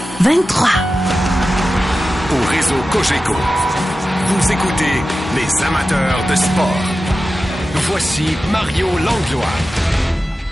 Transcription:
Already playing: B1 F#3 G#3 B3 F#4 D5
0.32 G#3
0.73 F#1 F#2 F#5
1.14 G#3
1.53 A#3
1.95 D#4 D#5
2.42 A#3
2.88 G#3 C#5
3.35 C#2 B5
3.79 F#3
4.23 G#3
4.70 D#4 C#5
5.17 G#3
5.65 F#3 G#5
6.09 F#1 F#2 F#5
6.55 G#3
7.01 A#3
7.49 C#4 D#5
7.96 A#3
8.45 G#3 C#5
8.88 F#5
8.95 A#1 A#2 F5
9.48 G#3

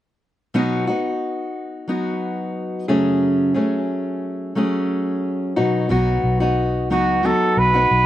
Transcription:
0.54 B2 F#3 B3 D#4 F#4
0.87 B3 D#4 F#4
1.88 F#3 B3 D#4 F#4
2.88 F#2 C#3 F#3 A3 C#4 G#4
3.54 F#3 A3 C#4 G#4
4.55 F#3 A3 C#4 G#4
5.56 B2 F#3 B3 D#4 F#4
5.89 B1 F#3 B3 D#4 F#4
6.24 B1
6.40 B3 D#4 F#4
6.90 C#2 F#3 B3 D#4 F#4
7.23 F#3 B3 D#4 F#4 A4
7.57 B1 B4
7.74 B3 D#4 F#4
7.91 B1

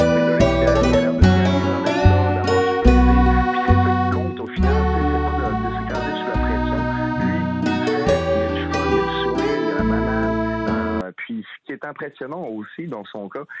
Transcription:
Already playing: E2 E3 B3
0.00 B4 D5
0.40 B1 E4 G4 C#5
0.65 B4 D5
0.73 A4 C#5
0.81 B3 G4 B4
0.91 A4 C#5
1.21 F#2 F#3 C#4 F#4
1.41 C#4 E4
1.63 C#4
1.81 D4
1.86 F#4
2.03 F#2 F#3
2.42 C#4 F#4
2.47 A#4
2.84 B1 B3 F#4 B4
3.26 F#4
3.68 F#2 B3
4.12 F#4
4.56 D2 F#3
4.61 F#4 A4
5.01 D4
5.46 A1 A3
5.90 D#4 D5
5.95 F#4
6.34 B1 B2
6.78 D#4
7.21 F#2 F#3
7.62 D#4 F#4
7.84 F#4 A4
8.04 E2 E3 G4
8.08 C#5
8.49 D4
8.69 G4
8.74 B4
8.91 B1 G4
9.35 D4 E4 A4
9.79 A1 A3
10.23 E4
10.67 E2 A3 C#5

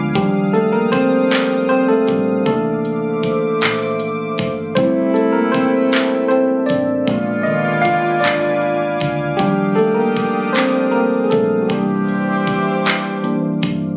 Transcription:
Already playing: D2 G#3 B3 D4 B4 F5 G#5 D6
0.15 D#2 F3 G3 D4 G4 G5 D#6, kick, closed hi-hat
0.53 A3 A4, closed hi-hat
0.73 A#3 A#4
0.92 C4 C5, kick, closed hi-hat
1.31 clap, closed hi-hat
1.69 C4 C5, closed hi-hat
1.88 A3 A4
2.07 A#1 F3 G3 D4 G4, kick, closed hi-hat
2.46 C2 E3 A3 A#3 D4 A4 C5 E5 D6, kick, closed hi-hat
2.85 closed hi-hat
3.23 kick, closed hi-hat
3.61 A#1, clap, closed hi-hat
4.00 closed hi-hat
4.38 G1, kick, closed hi-hat
4.75 F1 C3 G3 A3 C4 E4 A4 C5 E5 G5 E6, kick, closed hi-hat
5.14 A3 A4, closed hi-hat
5.33 A#3 A#4
5.52 C4 C5, kick, closed hi-hat
5.92 clap, closed hi-hat
6.28 C4 C5, closed hi-hat
6.66 D4 D5, kick, closed hi-hat
6.71 A1
7.07 A#1 D3 G#3 A#3 B3 F4 B4 F5 G#5 D6, kick, closed hi-hat
7.43 D#3 D#5, closed hi-hat
7.82 F4 F5, kick, closed hi-hat
8.20 D4 D5, closed hi-hat
8.25 G#1, clap
8.61 closed hi-hat
9.00 D2, kick, closed hi-hat
9.37 D#2 D#3 F3 G3 D4 G4 G5 D#6, kick, closed hi-hat
9.76 A3 A4, closed hi-hat
9.94 A#3 A#4
10.16 kick, closed hi-hat
10.53 C4 C5, clap, closed hi-hat
10.92 A#3 A#4, closed hi-hat
11.24 G#4
11.30 A#1 F3 G3 A3 D4 A4, kick, closed hi-hat
11.62 F#4
11.68 C2 E3 G3 A#3 D4 G4 C5 E5 D6, kick, closed hi-hat
12.08 closed hi-hat
12.47 kick, closed hi-hat
12.86 A#1, clap, closed hi-hat
13.23 E3 A#3 D4, closed hi-hat
13.63 G1, kick, closed hi-hat

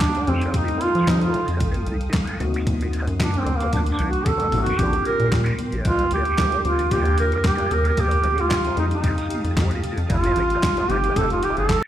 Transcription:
Already playing: D4 F5 G5 D#6
0.01 kick, snare, clap, closed hi-hat, high conga
0.15 closed hi-hat, muted conga
0.27 F2 A3 C4 D#4 G4 A4 D#6, closed hi-hat, high conga, low conga
0.41 closed hi-hat
0.54 D#4, kick, closed hi-hat, muted conga, low conga
0.68 closed hi-hat, muted conga
0.81 F4, closed hi-hat
0.95 F3, closed hi-hat
1.07 F3 D#4, kick, snare, clap, closed hi-hat, muted conga
1.21 F4, closed hi-hat, muted conga
1.34 closed hi-hat, low conga
1.48 F2, closed hi-hat
1.60 A1, kick, closed hi-hat, muted conga, high conga
1.74 closed hi-hat
1.87 C2, closed hi-hat, high conga
2.01 closed hi-hat
2.13 kick, snare, clap, closed hi-hat, muted conga, high conga
2.27 closed hi-hat, muted conga
2.40 D2 A#3 C4 D#4 F#4 F#5 C6, closed hi-hat, high conga, low conga
2.54 closed hi-hat
2.67 D2, kick, closed hi-hat, muted conga, low conga
2.81 closed hi-hat, muted conga
2.93 closed hi-hat
3.07 F#2, closed hi-hat
3.20 D4, kick, snare, clap, closed hi-hat, muted conga
3.34 closed hi-hat
3.39 C4
3.46 D2, closed hi-hat, low conga
3.56 A#3
3.60 closed hi-hat
3.73 D2 D4, kick, closed hi-hat, muted conga, high conga
3.86 closed hi-hat, muted conga
3.91 D4
3.99 C2, closed hi-hat, high conga
4.09 F#4, closed hi-hat
4.26 A4, kick, closed hi-hat, high tom, high conga
4.40 closed hi-hat, mid tom, muted conga
4.52 A1 A#3 C4 D#4 F#4, mid tom, open hi-hat, high conga, low conga
4.62 F#4
4.66 closed hi-hat, floor tom
4.79 A#1 C4 D4 F4 F#4 G4 G5 D6, kick, closed hi-hat, muted conga, low conga
4.86 G4
4.93 closed hi-hat, muted conga
5.05 A#4, closed hi-hat
5.20 A#2, closed hi-hat
5.32 A#2, kick, snare, clap, closed hi-hat, muted conga
5.46 closed hi-hat, muted conga
5.59 closed hi-hat, low conga
5.72 A#1, closed hi-hat
5.85 C2 F4, kick, closed hi-hat, muted conga, high conga
5.99 closed hi-hat, muted conga
6.11 D2 G4, closed hi-hat, high conga
6.25 closed hi-hat
6.38 kick, snare, clap, closed hi-hat, muted conga, high conga
6.52 closed hi-hat, muted conga
6.65 D2 C4 D4 F4 G4, closed hi-hat, high conga, low conga
6.79 closed hi-hat
6.91 D#2 A#3 D4 F4 G4 F5 D#6, kick, closed hi-hat, low conga
7.05 closed hi-hat, muted conga
7.18 A#4, closed hi-hat
7.32 F2 A#4, closed hi-hat
7.44 G4, kick, snare, clap, closed hi-hat
7.58 closed hi-hat, muted conga
7.71 D#2 A#4, closed hi-hat, low conga
7.85 A#4, closed hi-hat
7.97 D#2 G4, kick, closed hi-hat, muted conga, high conga
8.11 closed hi-hat, muted conga
8.24 D2, closed hi-hat, high conga
8.38 F4, closed hi-hat
8.51 kick, snare, clap, closed hi-hat, high conga
8.65 closed hi-hat
8.77 F2 A3 C4 D#4 G4 A5, closed hi-hat, high conga, low conga
8.91 D#4, closed hi-hat
9.04 kick, closed hi-hat, muted conga, low conga
9.18 closed hi-hat
9.30 closed hi-hat
9.44 F2, closed hi-hat
9.57 F2, kick, snare, clap, closed hi-hat
9.71 closed hi-hat, muted conga
9.84 closed hi-hat, low conga
9.98 F2, closed hi-hat
10.10 G1 F4, kick, closed hi-hat, muted conga, high conga
10.24 closed hi-hat
10.36 A1, closed hi-hat, high conga
10.50 closed hi-hat
10.63 kick, snare, clap, closed hi-hat, high conga
10.77 closed hi-hat, muted conga
10.89 G1 A3 C4 D#4 G4, closed hi-hat, high conga, low conga
11.04 closed hi-hat
11.16 F1 A3 C4 D#4 G4 A4, kick, closed hi-hat, muted conga, low conga
11.30 F4, closed hi-hat
11.43 G4, closed hi-hat
11.57 G1 A4, closed hi-hat
11.69 kick, snare, clap, closed hi-hat

